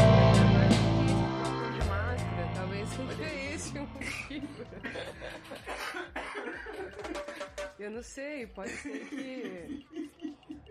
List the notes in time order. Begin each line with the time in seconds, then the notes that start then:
Already playing: A1 C2 C4 E4 G4 C5 E5 C6
0.34 G3, closed hi-hat
0.70 E4, snare, closed hi-hat
1.07 G3, closed hi-hat
1.44 C3, closed hi-hat
1.81 F1 F2 A4 F5 C6, kick, closed hi-hat
2.17 A1 F4, closed hi-hat
2.53 C4, closed hi-hat
2.91 F4, closed hi-hat
3.27 C4, closed hi-hat
3.46 F1
3.64 C2 A3, closed hi-hat
3.83 D1
4.00 C1 C2 G4 E5 C6, kick, snare
4.20 snare
4.38 A1 E4
4.57 high tom
4.76 G3, high tom
5.12 E4, mid tom
5.31 mid tom
5.50 G3
5.67 floor tom
5.85 C3, floor tom
6.05 floor tom